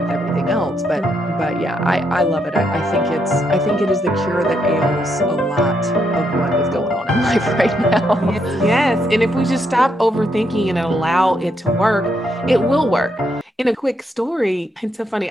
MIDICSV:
0, 0, Header, 1, 2, 480
1, 0, Start_track
1, 0, Key_signature, -2, "major"
1, 0, Tempo, 756620
1, 659, Time_signature, 2, 2, 24, 8
1, 4497, Tempo, 763359
1, 8473, End_track
2, 0, Start_track
2, 0, Title_t, "Honky-tonk piano"
2, 0, Program_c, 0, 3
2, 0, Control_c, 0, 64, 127
2, 0, Note_on_c, 0, 34, 62
2, 0, Note_on_c, 0, 46, 69
2, 0, Note_on_c, 0, 53, 43
2, 0, Note_on_c, 0, 62, 45
2, 0, Note_on_c, 0, 74, 71
2, 0, Note_on_c, 0, 75, 71
2, 56, Note_on_c, 0, 77, 69
2, 70, Note_off_c, 0, 53, 0
2, 72, Note_off_c, 0, 62, 0
2, 180, Note_on_c, 0, 29, 65
2, 181, Note_on_c, 0, 41, 65
2, 183, Control_c, 0, 64, 0
2, 187, Note_off_c, 0, 46, 0
2, 190, Note_off_c, 0, 74, 0
2, 190, Note_off_c, 0, 75, 0
2, 192, Note_off_c, 0, 34, 0
2, 296, Note_on_c, 0, 74, 71
2, 297, Note_off_c, 0, 77, 0
2, 384, Note_off_c, 0, 29, 0
2, 384, Note_off_c, 0, 41, 0
2, 417, Note_on_c, 0, 53, 40
2, 421, Note_on_c, 0, 62, 40
2, 536, Note_on_c, 0, 75, 65
2, 537, Note_off_c, 0, 74, 0
2, 549, Note_off_c, 0, 53, 0
2, 552, Note_off_c, 0, 62, 0
2, 655, Note_on_c, 0, 77, 78
2, 657, Note_on_c, 0, 34, 64
2, 658, Note_off_c, 0, 75, 0
2, 659, Note_on_c, 0, 46, 71
2, 774, Control_c, 0, 64, 127
2, 862, Note_off_c, 0, 34, 0
2, 863, Note_off_c, 0, 46, 0
2, 886, Note_off_c, 0, 77, 0
2, 896, Note_on_c, 0, 53, 40
2, 896, Note_on_c, 0, 77, 75
2, 898, Note_on_c, 0, 62, 41
2, 1029, Note_off_c, 0, 53, 0
2, 1031, Note_off_c, 0, 62, 0
2, 1138, Note_on_c, 0, 29, 69
2, 1138, Note_on_c, 0, 41, 63
2, 1148, Control_c, 0, 64, 0
2, 1343, Note_off_c, 0, 29, 0
2, 1343, Note_off_c, 0, 41, 0
2, 1379, Note_off_c, 0, 77, 0
2, 1382, Note_on_c, 0, 74, 73
2, 1385, Note_on_c, 0, 53, 38
2, 1386, Note_on_c, 0, 62, 45
2, 1501, Note_off_c, 0, 74, 0
2, 1503, Note_on_c, 0, 75, 67
2, 1516, Note_off_c, 0, 53, 0
2, 1517, Note_off_c, 0, 62, 0
2, 1620, Note_on_c, 0, 77, 90
2, 1621, Note_on_c, 0, 31, 66
2, 1622, Note_off_c, 0, 75, 0
2, 1623, Note_on_c, 0, 43, 78
2, 1733, Control_c, 0, 64, 127
2, 1740, Note_off_c, 0, 77, 0
2, 1742, Note_on_c, 0, 79, 75
2, 1824, Note_off_c, 0, 31, 0
2, 1826, Note_off_c, 0, 43, 0
2, 1861, Note_off_c, 0, 79, 0
2, 1862, Note_on_c, 0, 74, 75
2, 1864, Note_on_c, 0, 55, 44
2, 1865, Note_on_c, 0, 59, 49
2, 1866, Note_on_c, 0, 65, 49
2, 1995, Note_off_c, 0, 55, 0
2, 1996, Note_off_c, 0, 59, 0
2, 1996, Note_off_c, 0, 65, 0
2, 2098, Note_on_c, 0, 77, 90
2, 2101, Note_off_c, 0, 74, 0
2, 2102, Note_on_c, 0, 38, 72
2, 2103, Note_on_c, 0, 50, 71
2, 2105, Control_c, 0, 64, 0
2, 2220, Note_off_c, 0, 77, 0
2, 2220, Note_on_c, 0, 74, 81
2, 2306, Note_off_c, 0, 38, 0
2, 2307, Note_off_c, 0, 50, 0
2, 2340, Note_on_c, 0, 75, 87
2, 2341, Note_off_c, 0, 74, 0
2, 2343, Note_on_c, 0, 55, 47
2, 2347, Note_on_c, 0, 59, 45
2, 2349, Note_on_c, 0, 65, 50
2, 2459, Note_on_c, 0, 74, 74
2, 2461, Note_off_c, 0, 75, 0
2, 2474, Note_off_c, 0, 55, 0
2, 2478, Note_off_c, 0, 59, 0
2, 2479, Note_off_c, 0, 65, 0
2, 2579, Note_on_c, 0, 71, 84
2, 2580, Note_off_c, 0, 74, 0
2, 2581, Note_on_c, 0, 31, 74
2, 2582, Note_on_c, 0, 43, 81
2, 2722, Control_c, 0, 64, 127
2, 2785, Note_off_c, 0, 31, 0
2, 2786, Note_off_c, 0, 43, 0
2, 2820, Note_off_c, 0, 71, 0
2, 2820, Note_on_c, 0, 75, 87
2, 2822, Note_on_c, 0, 55, 47
2, 2826, Note_on_c, 0, 59, 50
2, 2829, Note_on_c, 0, 65, 55
2, 2939, Note_on_c, 0, 74, 70
2, 2940, Note_off_c, 0, 75, 0
2, 2954, Note_off_c, 0, 55, 0
2, 2956, Note_off_c, 0, 59, 0
2, 2958, Note_off_c, 0, 65, 0
2, 3055, Note_on_c, 0, 77, 90
2, 3059, Note_on_c, 0, 38, 81
2, 3060, Note_off_c, 0, 74, 0
2, 3060, Note_on_c, 0, 50, 83
2, 3067, Control_c, 0, 64, 0
2, 3263, Note_off_c, 0, 38, 0
2, 3264, Note_off_c, 0, 50, 0
2, 3297, Note_off_c, 0, 77, 0
2, 3298, Note_on_c, 0, 74, 79
2, 3300, Note_on_c, 0, 55, 49
2, 3305, Note_on_c, 0, 59, 54
2, 3305, Note_on_c, 0, 65, 56
2, 3415, Note_on_c, 0, 72, 80
2, 3419, Note_off_c, 0, 74, 0
2, 3432, Note_off_c, 0, 55, 0
2, 3435, Note_off_c, 0, 59, 0
2, 3435, Note_off_c, 0, 65, 0
2, 3534, Note_on_c, 0, 74, 93
2, 3535, Note_on_c, 0, 46, 87
2, 3536, Note_on_c, 0, 34, 74
2, 3537, Note_off_c, 0, 72, 0
2, 3673, Control_c, 0, 64, 127
2, 3740, Note_off_c, 0, 46, 0
2, 3741, Note_off_c, 0, 34, 0
2, 3773, Note_on_c, 0, 75, 86
2, 3775, Note_on_c, 0, 56, 52
2, 3776, Note_off_c, 0, 74, 0
2, 3776, Note_on_c, 0, 58, 49
2, 3777, Note_on_c, 0, 65, 52
2, 3892, Note_on_c, 0, 77, 81
2, 3896, Note_off_c, 0, 75, 0
2, 3907, Note_off_c, 0, 56, 0
2, 3909, Note_off_c, 0, 58, 0
2, 3909, Note_off_c, 0, 65, 0
2, 4014, Note_on_c, 0, 29, 80
2, 4015, Note_on_c, 0, 41, 81
2, 4023, Control_c, 0, 64, 0
2, 4133, Note_on_c, 0, 74, 87
2, 4135, Note_off_c, 0, 77, 0
2, 4220, Note_off_c, 0, 29, 0
2, 4220, Note_off_c, 0, 41, 0
2, 4258, Note_on_c, 0, 56, 46
2, 4260, Note_on_c, 0, 58, 45
2, 4263, Note_on_c, 0, 65, 51
2, 4376, Note_off_c, 0, 74, 0
2, 4380, Note_on_c, 0, 77, 78
2, 4390, Note_off_c, 0, 56, 0
2, 4392, Note_off_c, 0, 58, 0
2, 4394, Note_off_c, 0, 65, 0
2, 4497, Note_on_c, 0, 39, 77
2, 4498, Note_on_c, 0, 79, 95
2, 4499, Note_off_c, 0, 77, 0
2, 4500, Note_on_c, 0, 27, 75
2, 4616, Control_c, 0, 64, 127
2, 4616, Note_on_c, 0, 77, 76
2, 4617, Note_off_c, 0, 79, 0
2, 4700, Note_off_c, 0, 39, 0
2, 4702, Note_off_c, 0, 27, 0
2, 4732, Note_on_c, 0, 75, 80
2, 4733, Note_on_c, 0, 55, 41
2, 4735, Note_on_c, 0, 58, 49
2, 4736, Note_off_c, 0, 77, 0
2, 4740, Note_on_c, 0, 67, 51
2, 4848, Note_on_c, 0, 77, 74
2, 4854, Note_off_c, 0, 75, 0
2, 4866, Note_off_c, 0, 55, 0
2, 4867, Note_off_c, 0, 58, 0
2, 4871, Note_off_c, 0, 67, 0
2, 4966, Note_on_c, 0, 74, 82
2, 4967, Note_on_c, 0, 34, 69
2, 4968, Note_on_c, 0, 46, 69
2, 4972, Note_off_c, 0, 77, 0
2, 4980, Control_c, 0, 64, 0
2, 5089, Note_on_c, 0, 72, 60
2, 5091, Note_off_c, 0, 74, 0
2, 5175, Note_off_c, 0, 34, 0
2, 5176, Note_off_c, 0, 46, 0
2, 5212, Note_on_c, 0, 42, 62
2, 5215, Note_on_c, 0, 30, 61
2, 5332, Note_off_c, 0, 72, 0
2, 5332, Note_on_c, 0, 70, 58
2, 5406, Note_off_c, 0, 42, 0
2, 5407, Note_off_c, 0, 30, 0
2, 5449, Note_on_c, 0, 74, 71
2, 5450, Note_on_c, 0, 29, 59
2, 5450, Note_on_c, 0, 41, 68
2, 5454, Note_off_c, 0, 70, 0
2, 5568, Control_c, 0, 64, 127
2, 5656, Note_off_c, 0, 29, 0
2, 5656, Note_off_c, 0, 41, 0
2, 5693, Note_on_c, 0, 53, 41
2, 5693, Note_on_c, 0, 58, 39
2, 5695, Note_on_c, 0, 70, 43
2, 5826, Note_off_c, 0, 53, 0
2, 5826, Note_off_c, 0, 58, 0
2, 5827, Note_off_c, 0, 70, 0
2, 5929, Note_on_c, 0, 34, 63
2, 5929, Note_on_c, 0, 46, 57
2, 5944, Control_c, 0, 64, 0
2, 6137, Note_off_c, 0, 34, 0
2, 6137, Note_off_c, 0, 46, 0
2, 6177, Note_on_c, 0, 53, 36
2, 6180, Note_on_c, 0, 58, 37
2, 6181, Note_on_c, 0, 70, 40
2, 6309, Note_off_c, 0, 53, 0
2, 6311, Note_off_c, 0, 58, 0
2, 6312, Note_off_c, 0, 70, 0
2, 6415, Note_on_c, 0, 29, 55
2, 6415, Note_on_c, 0, 41, 61
2, 6525, Control_c, 0, 64, 127
2, 6620, Note_off_c, 0, 29, 0
2, 6620, Note_off_c, 0, 41, 0
2, 6658, Note_on_c, 0, 53, 35
2, 6659, Note_on_c, 0, 60, 32
2, 6659, Note_on_c, 0, 69, 37
2, 6790, Note_off_c, 0, 53, 0
2, 6791, Note_off_c, 0, 60, 0
2, 6791, Note_off_c, 0, 69, 0
2, 6894, Note_off_c, 0, 74, 0
2, 6894, Note_on_c, 0, 36, 59
2, 6896, Note_on_c, 0, 48, 57
2, 6904, Control_c, 0, 64, 0
2, 7100, Note_off_c, 0, 36, 0
2, 7101, Note_off_c, 0, 48, 0
2, 7133, Note_on_c, 0, 53, 36
2, 7136, Note_on_c, 0, 60, 37
2, 7138, Note_on_c, 0, 69, 41
2, 7267, Note_off_c, 0, 53, 0
2, 7269, Note_off_c, 0, 60, 0
2, 7270, Note_off_c, 0, 69, 0
2, 7371, Note_on_c, 0, 34, 61
2, 7372, Note_on_c, 0, 74, 70
2, 7373, Note_on_c, 0, 46, 69
2, 7489, Control_c, 0, 64, 127
2, 7578, Note_off_c, 0, 34, 0
2, 7579, Note_off_c, 0, 46, 0
2, 7612, Note_on_c, 0, 75, 68
2, 7615, Note_off_c, 0, 74, 0
2, 7616, Note_on_c, 0, 53, 40
2, 7616, Note_on_c, 0, 58, 41
2, 7618, Note_on_c, 0, 70, 46
2, 7735, Note_off_c, 0, 75, 0
2, 7737, Note_on_c, 0, 77, 68
2, 7748, Note_off_c, 0, 53, 0
2, 7748, Note_off_c, 0, 58, 0
2, 7750, Note_off_c, 0, 70, 0
2, 7857, Note_on_c, 0, 29, 66
2, 7859, Note_on_c, 0, 41, 62
2, 7867, Control_c, 0, 64, 0
2, 7975, Note_on_c, 0, 74, 68
2, 7978, Note_off_c, 0, 77, 0
2, 8061, Note_off_c, 0, 29, 0
2, 8062, Note_off_c, 0, 41, 0
2, 8101, Note_on_c, 0, 53, 36
2, 8103, Note_on_c, 0, 58, 43
2, 8105, Note_on_c, 0, 70, 41
2, 8216, Note_off_c, 0, 74, 0
2, 8220, Note_on_c, 0, 75, 64
2, 8232, Note_off_c, 0, 53, 0
2, 8233, Note_off_c, 0, 58, 0
2, 8235, Note_off_c, 0, 70, 0
2, 8333, Note_on_c, 0, 38, 59
2, 8333, Note_on_c, 0, 50, 70
2, 8333, Note_on_c, 0, 77, 74
2, 8339, Note_off_c, 0, 75, 0
2, 8455, Control_c, 0, 64, 127
2, 8473, Note_off_c, 0, 38, 0
2, 8473, Note_off_c, 0, 50, 0
2, 8473, Note_off_c, 0, 77, 0
2, 8473, End_track
0, 0, End_of_file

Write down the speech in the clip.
with everything else. But but yeah, I, I love it. I, I think it's I think it is the cure that ails a lot of what is going on in life right now. Yes, yes. And if we just stop overthinking and allow it to work, it will work. In a quick story, it's so funny.